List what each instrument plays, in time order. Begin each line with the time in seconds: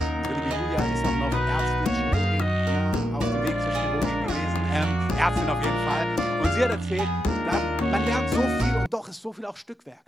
Already playing: upright bass D#2, nylon-string guitar F#4, cuban tres A#4
0.00 trumpet F#3 D#4, nylon-string guitar A#3 C#4
0.24 muted nylon-string guitar stroke, high bongo, high conga, long guiro
0.51 trumpet B3 G#4, cuban tres D#5, high bongo, high conga
0.77 upright bass B1, nylon-string guitar D#3 A#3 C#4 F#4, trumpet C#4 A#4, high bongo, low bongo, high conga, short guiro
1.04 nylon-string guitar A#3 C#4 F#4, cuban tres A#4, high bongo, high conga, short guiro
1.31 nylon-string guitar B2 D#3 B3 F#4, cuban tres D#4, trumpet D#4 B4, high bongo, high conga, long guiro
1.59 cuban tres F#4, high conga
1.85 nylon-string guitar B2 D#3 A#3 B3 F#4, trumpet F#4 C#5, high bongo, high conga, short guiro
2.12 upright bass F#2, nylon-string guitar A#3 B3 F#4, cuban tres D#4, trumpet G#4 F5, high conga, short guiro
2.39 trumpet F#4 D#5, muted nylon-string guitar stroke, high bongo, high conga, long guiro
2.66 cuban tres A#4, high conga
2.92 upright bass A#1, nylon-string guitar D#3 A#3 B3 F#4, high bongo, low bongo, high conga, short guiro
3.20 nylon-string guitar D#3 A#3 B3 F#4, trumpet F4 D5, cuban tres D5, high conga, short guiro
3.47 nylon-string guitar F3 G#3 D4 F4, high bongo, high conga, long guiro
3.74 cuban tres G#4, high conga
4.01 nylon-string guitar F3 G#3 D4 F4, trumpet D4 A#4, cuban tres D5, high bongo, high conga, short guiro
4.27 upright bass F2, trumpet G#3 F4, nylon-string guitar G#3 D4 F4, cuban tres G#4, high bongo, high conga, short guiro
4.54 muted nylon-string guitar stroke, high bongo, high conga, long guiro
4.81 trumpet A#3 F#4, cuban tres D5, high bongo, high conga
5.08 upright bass A#1, nylon-string guitar F3 G#3 D4 F4, trumpet D4 G#4, high bongo, low bongo, high conga, short guiro
5.35 nylon-string guitar G#3 D4 F4, cuban tres G#4, high bongo, high conga, short guiro
5.63 nylon-string guitar F3 G#3 D4 F4, cuban tres D4, trumpet D4 A#4, high bongo, high conga, long guiro
5.91 cuban tres F4, high conga
6.16 nylon-string guitar F3 G#3 D4 F4, trumpet F4 D5, high bongo, high conga, short guiro
6.43 upright bass F2, nylon-string guitar G#3 D4 F4, cuban tres D4, trumpet G#4 F5, high conga, short guiro
6.72 muted nylon-string guitar stroke, high bongo, high conga, long guiro
6.98 trumpet B3 G#4, cuban tres G#4, high conga
7.25 upright bass D#2, nylon-string guitar F3 G#3 D4 F4, trumpet D4 A#4, high bongo, low bongo, high conga, short guiro
7.52 nylon-string guitar G#3 D4 F4, cuban tres D#5, high conga, short guiro
7.79 nylon-string guitar D#3 A#3 C#4 F#4, trumpet F#4 C#5, high bongo, high conga, long guiro
8.05 cuban tres A#4, high conga
8.32 nylon-string guitar D#3 A#3 C#4 F#4, trumpet F#4 D#5, cuban tres D#5, high bongo, high conga, short guiro
8.59 upright bass A#1, nylon-string guitar A#3 C#4 F#4, cuban tres A#4, trumpet A#4 F#5, high bongo, high conga, short guiro